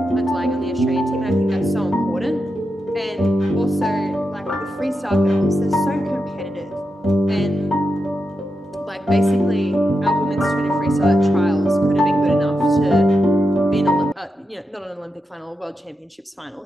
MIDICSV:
0, 0, Header, 1, 2, 480
1, 0, Start_track
1, 0, Key_signature, -2, "minor"
1, 0, Tempo, 657895
1, 920, Time_signature, 3, 2, 24, 8
1, 1391, Tempo, 637620
1, 4751, Tempo, 669643
1, 7151, Tempo, 638978
1, 10458, End_track
2, 0, Start_track
2, 0, Title_t, "Felt piano"
2, 0, Program_c, 0, 0
2, 0, Control_c, 0, 64, 127
2, 0, Note_on_c, 0, 41, 65
2, 0, Note_on_c, 0, 60, 46
2, 0, Note_on_c, 0, 65, 51
2, 0, Note_on_c, 0, 72, 50
2, 0, Note_on_c, 0, 77, 58
2, 0, Note_on_c, 0, 81, 62
2, 74, Note_off_c, 0, 60, 0
2, 74, Note_on_c, 0, 60, 45
2, 75, Note_off_c, 0, 65, 0
2, 75, Note_on_c, 0, 65, 48
2, 148, Note_off_c, 0, 77, 0
2, 196, Note_off_c, 0, 81, 0
2, 196, Note_on_c, 0, 81, 55
2, 269, Note_off_c, 0, 60, 0
2, 269, Note_off_c, 0, 65, 0
2, 318, Note_on_c, 0, 60, 49
2, 320, Note_off_c, 0, 72, 0
2, 320, Note_on_c, 0, 72, 57
2, 389, Note_off_c, 0, 81, 0
2, 446, Note_on_c, 0, 65, 55
2, 511, Note_off_c, 0, 60, 0
2, 512, Note_off_c, 0, 72, 0
2, 570, Note_on_c, 0, 48, 48
2, 635, Note_off_c, 0, 65, 0
2, 700, Note_on_c, 0, 81, 52
2, 758, Note_off_c, 0, 48, 0
2, 823, Note_on_c, 0, 72, 49
2, 883, Note_off_c, 0, 81, 0
2, 894, Note_off_c, 0, 41, 0
2, 931, Note_off_c, 0, 72, 0
2, 936, Control_c, 0, 64, 0
2, 936, Note_on_c, 0, 70, 44
2, 937, Note_on_c, 0, 43, 48
2, 1069, Control_c, 0, 64, 127
2, 1169, Note_on_c, 0, 65, 43
2, 1174, Note_on_c, 0, 50, 38
2, 1305, Note_off_c, 0, 70, 0
2, 1403, Note_on_c, 0, 58, 38
2, 1404, Note_on_c, 0, 82, 50
2, 1542, Note_off_c, 0, 65, 0
2, 1545, Note_off_c, 0, 50, 0
2, 1637, Note_on_c, 0, 70, 43
2, 1784, Note_off_c, 0, 58, 0
2, 1784, Note_off_c, 0, 82, 0
2, 1878, Note_on_c, 0, 69, 37
2, 2022, Note_off_c, 0, 70, 0
2, 2117, Note_on_c, 0, 70, 43
2, 2118, Note_off_c, 0, 69, 0
2, 2336, Note_off_c, 0, 43, 0
2, 2348, Note_on_c, 0, 74, 52
2, 2353, Note_on_c, 0, 43, 57
2, 2358, Note_off_c, 0, 70, 0
2, 2372, Control_c, 0, 64, 0
2, 2500, Control_c, 0, 64, 127
2, 2590, Note_on_c, 0, 50, 42
2, 2593, Note_on_c, 0, 65, 50
2, 2733, Note_off_c, 0, 74, 0
2, 2826, Note_on_c, 0, 81, 61
2, 2832, Note_on_c, 0, 62, 48
2, 2973, Note_off_c, 0, 50, 0
2, 2974, Note_off_c, 0, 65, 0
2, 3067, Note_on_c, 0, 74, 55
2, 3212, Note_off_c, 0, 81, 0
2, 3215, Note_off_c, 0, 62, 0
2, 3315, Note_on_c, 0, 72, 47
2, 3317, Note_on_c, 0, 86, 36
2, 3337, Note_on_c, 0, 89, 37
2, 3362, Note_on_c, 0, 93, 38
2, 3453, Note_off_c, 0, 74, 0
2, 3553, Note_off_c, 0, 72, 0
2, 3556, Note_on_c, 0, 74, 50
2, 3756, Note_off_c, 0, 43, 0
2, 3762, Note_off_c, 0, 86, 0
2, 3772, Note_off_c, 0, 89, 0
2, 3784, Note_off_c, 0, 93, 0
2, 3792, Note_off_c, 0, 74, 0
2, 3799, Note_on_c, 0, 43, 67
2, 3802, Control_c, 0, 64, 0
2, 3803, Note_on_c, 0, 74, 59
2, 3908, Control_c, 0, 64, 127
2, 4038, Note_on_c, 0, 50, 49
2, 4041, Note_on_c, 0, 65, 53
2, 4177, Note_off_c, 0, 74, 0
2, 4267, Note_on_c, 0, 62, 47
2, 4268, Note_on_c, 0, 82, 70
2, 4416, Note_off_c, 0, 50, 0
2, 4418, Note_off_c, 0, 65, 0
2, 4513, Note_on_c, 0, 74, 50
2, 4654, Note_off_c, 0, 62, 0
2, 4655, Note_off_c, 0, 82, 0
2, 4761, Note_on_c, 0, 72, 40
2, 4896, Note_off_c, 0, 74, 0
2, 4993, Note_off_c, 0, 72, 0
2, 4996, Note_on_c, 0, 74, 46
2, 5205, Note_off_c, 0, 43, 0
2, 5220, Note_off_c, 0, 74, 0
2, 5231, Note_on_c, 0, 74, 51
2, 5232, Note_on_c, 0, 43, 57
2, 5244, Control_c, 0, 64, 0
2, 5386, Control_c, 0, 64, 127
2, 5469, Note_on_c, 0, 65, 44
2, 5471, Note_on_c, 0, 50, 41
2, 5617, Note_off_c, 0, 74, 0
2, 5709, Note_on_c, 0, 62, 39
2, 5712, Note_on_c, 0, 82, 61
2, 5857, Note_off_c, 0, 65, 0
2, 5858, Note_off_c, 0, 50, 0
2, 5952, Note_on_c, 0, 74, 44
2, 6100, Note_off_c, 0, 62, 0
2, 6101, Note_off_c, 0, 82, 0
2, 6198, Note_on_c, 0, 72, 33
2, 6343, Note_off_c, 0, 74, 0
2, 6442, Note_off_c, 0, 72, 0
2, 6443, Note_on_c, 0, 74, 44
2, 6657, Note_off_c, 0, 43, 0
2, 6684, Note_off_c, 0, 74, 0
2, 6689, Note_on_c, 0, 77, 63
2, 6693, Note_on_c, 0, 43, 69
2, 6697, Control_c, 0, 64, 0
2, 6800, Control_c, 0, 64, 127
2, 6919, Note_on_c, 0, 65, 57
2, 6921, Note_on_c, 0, 62, 55
2, 7061, Note_off_c, 0, 77, 0
2, 7106, Note_off_c, 0, 62, 0
2, 7160, Note_on_c, 0, 74, 58
2, 7162, Note_on_c, 0, 62, 52
2, 7282, Note_on_c, 0, 50, 46
2, 7297, Note_off_c, 0, 65, 0
2, 7350, Note_off_c, 0, 62, 0
2, 7411, Note_on_c, 0, 82, 78
2, 7471, Note_off_c, 0, 50, 0
2, 7532, Note_on_c, 0, 62, 50
2, 7544, Note_off_c, 0, 74, 0
2, 7644, Note_on_c, 0, 74, 53
2, 7645, Note_on_c, 0, 50, 51
2, 7648, Note_on_c, 0, 86, 40
2, 7669, Note_on_c, 0, 89, 41
2, 7694, Note_on_c, 0, 94, 43
2, 7717, Note_off_c, 0, 62, 0
2, 7789, Note_off_c, 0, 82, 0
2, 7833, Note_off_c, 0, 50, 0
2, 7887, Note_on_c, 0, 82, 60
2, 7891, Note_on_c, 0, 62, 51
2, 8013, Note_on_c, 0, 50, 54
2, 8025, Note_off_c, 0, 74, 0
2, 8075, Note_off_c, 0, 62, 0
2, 8091, Note_off_c, 0, 43, 0
2, 8092, Note_off_c, 0, 86, 0
2, 8103, Note_off_c, 0, 89, 0
2, 8115, Note_off_c, 0, 94, 0
2, 8122, Note_off_c, 0, 82, 0
2, 8125, Note_off_c, 0, 50, 0
2, 8128, Control_c, 0, 64, 0
2, 8131, Note_on_c, 0, 77, 71
2, 8132, Note_on_c, 0, 43, 75
2, 8250, Control_c, 0, 64, 127
2, 8363, Note_on_c, 0, 65, 58
2, 8368, Note_on_c, 0, 62, 58
2, 8508, Note_off_c, 0, 77, 0
2, 8554, Note_off_c, 0, 62, 0
2, 8605, Note_on_c, 0, 62, 62
2, 8605, Note_on_c, 0, 74, 67
2, 8729, Note_on_c, 0, 50, 54
2, 8741, Note_off_c, 0, 65, 0
2, 8790, Note_off_c, 0, 62, 0
2, 8854, Note_on_c, 0, 81, 91
2, 8911, Note_off_c, 0, 50, 0
2, 8971, Note_on_c, 0, 62, 62
2, 8980, Note_off_c, 0, 74, 0
2, 9079, Note_on_c, 0, 50, 66
2, 9080, Note_on_c, 0, 74, 66
2, 9152, Note_off_c, 0, 62, 0
2, 9224, Note_off_c, 0, 81, 0
2, 9265, Note_off_c, 0, 50, 0
2, 9316, Note_on_c, 0, 62, 67
2, 9319, Note_on_c, 0, 81, 62
2, 9438, Note_on_c, 0, 50, 64
2, 9456, Note_off_c, 0, 74, 0
2, 9502, Note_off_c, 0, 62, 0
2, 9524, Note_off_c, 0, 43, 0
2, 9548, Note_on_c, 0, 43, 76
2, 9548, Note_on_c, 0, 77, 82
2, 9552, Note_off_c, 0, 50, 0
2, 9552, Note_off_c, 0, 81, 0
2, 9560, Control_c, 0, 64, 0
2, 9665, Control_c, 0, 64, 127
2, 9790, Note_on_c, 0, 65, 67
2, 9792, Note_on_c, 0, 62, 70
2, 9928, Note_off_c, 0, 77, 0
2, 9979, Note_off_c, 0, 62, 0
2, 10034, Note_on_c, 0, 62, 60
2, 10034, Note_on_c, 0, 74, 68
2, 10161, Note_on_c, 0, 50, 52
2, 10171, Note_off_c, 0, 65, 0
2, 10222, Note_off_c, 0, 62, 0
2, 10271, Note_on_c, 0, 82, 85
2, 10347, Note_off_c, 0, 50, 0
2, 10388, Note_on_c, 0, 62, 57
2, 10418, Note_off_c, 0, 74, 0
2, 10458, Note_off_c, 0, 43, 0
2, 10458, Note_off_c, 0, 62, 0
2, 10458, Note_off_c, 0, 82, 0
2, 10458, End_track
0, 0, End_of_file